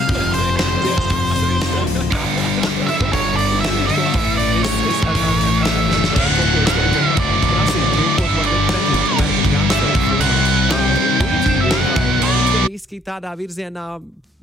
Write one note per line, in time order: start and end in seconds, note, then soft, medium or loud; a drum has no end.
0.00 0.31 F5 loud
0.08 0.76 F1 medium
0.08 0.83 F2 medium
0.08 0.33 F2 medium
0.08 0.33 C3 medium
0.08 0.84 C3 medium
0.08 0.33 F3 medium
0.08 0.83 F3 loud
0.08 kick loud
0.08 open hi-hat medium
0.34 0.57 F2 medium
0.34 0.57 C3 medium
0.34 0.56 C5 medium
0.34 open hi-hat medium
0.57 0.83 F2 medium
0.57 0.83 C3 medium
0.57 1.81 C5 medium
0.57 snare loud
0.57 open hi-hat medium
0.84 1.09 F2 medium
0.84 1.09 C3 loud
0.84 2.11 C3 medium
0.84 2.10 F3 medium
0.84 1.09 F3 medium
0.84 open hi-hat medium
0.88 2.10 F2 medium
0.97 1.07 F1 loud
0.97 kick medium
1.10 1.86 F1 loud
1.10 1.33 F2 medium
1.10 1.33 C3 medium
1.10 kick loud
1.10 open hi-hat medium
1.36 1.58 F2 medium
1.36 1.59 C3 medium
1.36 open hi-hat medium
1.61 1.85 F2 loud
1.61 1.85 C3 medium
1.61 1.85 F3 medium
1.61 snare loud
1.61 open hi-hat medium
1.86 2.12 D1 medium
1.86 2.09 F2 medium
1.86 2.09 C3 medium
1.86 open hi-hat medium
2.10 2.79 G1 medium
2.10 2.85 G2 loud
2.10 2.86 D3 medium
2.10 2.85 G3 loud
2.10 kick loud
2.10 open hi-hat medium
2.38 open hi-hat medium
2.63 snare loud
2.63 open hi-hat medium
2.86 4.12 G2 medium
2.86 4.13 D3 medium
2.86 4.12 G3 loud
2.86 3.12 E5 loud
2.86 open hi-hat medium
3.00 3.10 G1 medium
3.00 kick loud
3.13 3.90 G1 loud
3.13 3.36 C#5 loud
3.13 kick loud
3.13 open hi-hat medium
3.36 3.60 D5 medium
3.36 open hi-hat soft
3.61 3.85 E5 loud
3.61 open hi-hat medium
3.65 snare loud
3.87 4.13 D3 medium
3.87 4.12 G3 medium
3.87 4.35 E5 loud
3.87 open hi-hat medium
3.92 4.12 G2 medium
4.13 4.81 A1 loud
4.13 4.88 A2 medium
4.13 4.89 E3 loud
4.13 4.87 A3 medium
4.13 kick loud
4.13 open hi-hat medium
4.37 4.63 D5 medium
4.37 open hi-hat soft
4.63 5.86 C#5 medium
4.63 snare loud
4.63 open hi-hat medium
4.88 6.14 A2 medium
4.88 6.15 E3 medium
4.88 6.14 A3 loud
4.88 open hi-hat medium
5.02 5.12 A1 loud
5.02 kick loud
5.15 5.89 A1 loud
5.15 kick loud
5.15 open hi-hat medium
5.41 open hi-hat medium
5.63 6.15 E5 loud
5.63 snare loud
5.63 open hi-hat medium
5.89 6.09 F#1 medium
5.89 6.15 E3 medium
5.89 6.14 A3 medium
5.89 snare medium
5.94 6.14 A2 medium
6.04 snare medium
6.15 6.92 D1 medium
6.15 6.65 D2 loud
6.15 6.65 A2 loud
6.15 6.66 D3 loud
6.15 6.63 F#5 loud
6.15 kick loud
6.15 crash loud
6.15 crash medium
6.42 crash medium
6.66 6.91 D2 medium
6.66 6.91 A2 medium
6.66 6.92 D3 medium
6.66 7.19 F#5 loud
6.66 snare loud
6.66 crash medium
6.92 7.15 D2 medium
6.92 7.17 A2 loud
6.92 7.17 D3 loud
6.92 crash medium
7.16 7.36 F#1 loud
7.16 7.67 D2 loud
7.16 7.67 A2 loud
7.16 7.68 D3 loud
7.16 8.15 D5 loud
7.16 kick loud
7.16 crash medium
7.42 7.99 A1 medium
7.42 kick medium
7.42 crash medium
7.68 7.92 D2 medium
7.68 7.93 A2 medium
7.68 7.94 D3 loud
7.68 snare loud
7.68 crash medium
7.93 8.16 D2 medium
7.93 8.17 A2 loud
7.93 8.17 D3 loud
7.93 crash medium
8.17 8.75 G1 medium
8.17 8.67 G2 loud
8.17 8.68 D3 loud
8.17 8.69 G3 loud
8.17 8.44 E5 loud
8.17 kick loud
8.17 crash medium
8.44 9.16 D5 medium
8.44 crash medium
8.69 8.93 G2 medium
8.69 8.93 D3 medium
8.69 8.94 G3 medium
8.69 snare loud
8.69 crash medium
8.93 9.03 G1 loud
8.93 9.17 G2 loud
8.93 9.17 D3 medium
8.93 9.18 G3 medium
8.93 crash medium
9.18 9.38 G1 loud
9.18 9.68 G2 loud
9.18 9.68 D3 loud
9.18 9.69 G3 loud
9.18 kick loud
9.18 crash medium
9.44 9.82 G1 medium
9.44 kick medium
9.44 crash medium
9.69 9.93 G2 medium
9.69 9.93 D3 medium
9.69 9.93 G3 loud
9.69 10.21 E5 medium
9.69 snare loud
9.69 crash medium
9.95 10.14 C2 medium
9.95 10.17 C3 medium
9.95 10.18 G3 loud
9.95 10.19 C4 loud
9.95 kick loud
9.95 crash medium
10.18 10.96 C2 medium
10.18 10.69 C3 loud
10.18 10.69 G3 loud
10.18 10.70 C4 loud
10.18 10.67 F#5 loud
10.18 crash medium
10.45 crash medium
10.70 10.94 C3 medium
10.70 10.94 G3 medium
10.70 10.95 C4 medium
10.70 11.18 G5 loud
10.70 snare loud
10.70 crash medium
10.95 11.19 C3 loud
10.95 11.20 G3 medium
10.95 11.20 C4 loud
10.95 crash medium
11.20 11.39 E2 loud
11.20 11.69 C3 loud
11.20 11.70 G3 loud
11.20 11.71 C4 loud
11.20 11.59 G5 loud
11.20 kick loud
11.20 crash medium
11.46 11.84 F#1 medium
11.46 kick medium
11.46 crash medium
11.60 11.72 E5 loud
11.70 11.94 C3 loud
11.70 11.95 G3 medium
11.70 11.95 C4 loud
11.70 12.23 F#5 loud
11.70 snare loud
11.70 crash medium
11.96 12.68 B1 medium
11.96 12.19 B2 medium
11.96 12.21 F#3 loud
11.96 12.21 B3 loud
11.96 kick loud
11.96 crash medium
12.20 12.68 B2 loud
12.20 12.68 F#3 loud
12.20 12.68 B3 loud
12.20 12.68 D5 medium
12.20 crash medium
12.47 crash medium